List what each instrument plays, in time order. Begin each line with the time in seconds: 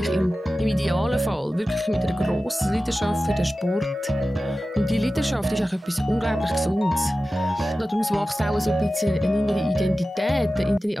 0.04 slap bass D#2, clean electric guitar F#4 C#5 D#5, vibraphone F#4
0.17 vibraphone A#4, muted clean electric guitar stroke
0.30 clean electric guitar F#4 C#5 D#5, vibraphone A#4
0.43 slap bass D#2, clean electric guitar F#4 C#5 D#5, vibraphone C#5
0.57 slap bass C#2, muted clean electric guitar stroke
0.70 clean electric guitar F#4 C#5 D#5
0.84 slap bass D#2, clean electric guitar F#4 C#5 D#5
0.98 muted clean electric guitar stroke
1.12 slap bass C#2, clean electric guitar F#4 C#5 D#5
1.25 muted clean electric guitar stroke
1.38 muted clean electric guitar stroke
1.52 clean electric guitar F#4 C#5 D#5
1.66 slap bass A#1, vibraphone D#5, muted clean electric guitar stroke
1.79 clean electric guitar F#4 C#5 D#5
1.93 slap bass B1, clean electric guitar F#4 C#5 D#5, vibraphone F#5
2.06 slap bass C2, muted clean electric guitar stroke
2.19 slap bass C#2, clean electric guitar E4 B4 D#5
2.23 vibraphone E5
2.34 muted clean electric guitar stroke
2.47 clean electric guitar E4 B4 D#5
2.59 slap bass C#2, clean electric guitar E4 B4 D#5, vibraphone F#5
2.74 slap bass B1, muted clean electric guitar stroke
2.87 clean electric guitar E4 B4 D#5
2.96 vibraphone G#5
3.01 slap bass E2, clean electric guitar E4 B4 D#5
3.14 muted clean electric guitar stroke
3.27 slap bass C#2, clean electric guitar E4 B4 D#5, vibraphone E5
3.40 muted clean electric guitar stroke
3.54 vibraphone C#5, muted clean electric guitar stroke
3.66 clean electric guitar E4 B4 D#5
3.81 slap bass C#3, muted clean electric guitar stroke
3.85 vibraphone C#5
3.93 clean electric guitar E4 B4 D#5
4.07 slap bass C#2, clean electric guitar E4 B4 D#5
4.21 slap bass C2, vibraphone B4, muted clean electric guitar stroke
4.34 slap bass C#2, clean electric guitar E4 B4 D#5
4.39 vibraphone C#5
4.48 muted clean electric guitar stroke
4.57 clean electric guitar E4, vibraphone B4
4.62 clean electric guitar B4 D#5
4.74 slap bass C#2, clean electric guitar E4 B4 D#5, vibraphone C#5
4.88 slap bass B1, muted clean electric guitar stroke
5.01 clean electric guitar E4 B4 D#5
5.15 slap bass C#2, clean electric guitar E4 B4 D#5
5.29 muted clean electric guitar stroke
5.42 slap bass B1, clean electric guitar E4 B4 D#5
5.55 muted clean electric guitar stroke
5.70 muted clean electric guitar stroke
5.82 clean electric guitar E4 B4 D#5
5.97 slap bass C#2, vibraphone F#5, muted clean electric guitar stroke
6.10 clean electric guitar E4 B4 D#5
6.23 slap bass D2, clean electric guitar E4 B4 D#5
6.28 vibraphone E5
6.36 muted clean electric guitar stroke
6.40 vibraphone G#5
6.49 slap bass D#2, clean electric guitar F#4 C#5 D#5
6.54 vibraphone F#5
6.63 muted clean electric guitar stroke
6.76 clean electric guitar F#4 C#5 D#5
6.81 vibraphone A#5
6.90 slap bass D#2, clean electric guitar F#4 C#5 D#5
6.95 vibraphone G#5
7.04 slap bass C#2, vibraphone F#5, muted clean electric guitar stroke
7.17 clean electric guitar F#4 C#5 D#5
7.31 slap bass F#2, clean electric guitar F#4 C#5 D#5
7.36 vibraphone A#5
7.45 vibraphone G#5, muted clean electric guitar stroke
7.58 slap bass D#2, clean electric guitar F#4 C#5 D#5
7.63 vibraphone F#5
7.72 muted clean electric guitar stroke
7.86 vibraphone G#5, muted clean electric guitar stroke
7.99 clean electric guitar F#4 C#5 D#5
8.13 slap bass D#3, muted clean electric guitar stroke
8.26 clean electric guitar F#4 C#5 D#5
8.39 slap bass D#2, clean electric guitar F#4 C#5 D#5, vibraphone F#5
8.53 slap bass D2, muted clean electric guitar stroke
8.66 slap bass D#2, clean electric guitar F#4 C#5 D#5, vibraphone F#5
8.80 vibraphone D#5, muted clean electric guitar stroke
8.94 clean electric guitar F#4 C#5 D#5, vibraphone C#5
9.07 slap bass D#2, clean electric guitar F#4 C#5 D#5
9.21 slap bass C#2, vibraphone D#5, muted clean electric guitar stroke
9.34 clean electric guitar F#4 C#5 D#5
9.47 slap bass D#2, clean electric guitar F#4 C#5 D#5, vibraphone F#5
9.61 vibraphone D#5, muted clean electric guitar stroke
9.75 slap bass C#2, clean electric guitar F#4 C#5 D#5, vibraphone C#5
9.88 muted clean electric guitar stroke
10.02 vibraphone F#5, muted clean electric guitar stroke
10.15 clean electric guitar F#4 C#5 D#5, vibraphone D#5
10.29 slap bass D#2, muted clean electric guitar stroke
10.42 clean electric guitar F#4 C#5 D#5
10.55 slap bass C2, clean electric guitar F#4 C#5 D#5
10.69 muted clean electric guitar stroke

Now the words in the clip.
ich, in, im idealen Fall wirklich mit einer grossen Leidenschaft für den Sport und die Leidenschaft ist auch etwas unglaublich Gesundes. Daraus wächst auch so ein bisschen eine innere Identität, ein innerer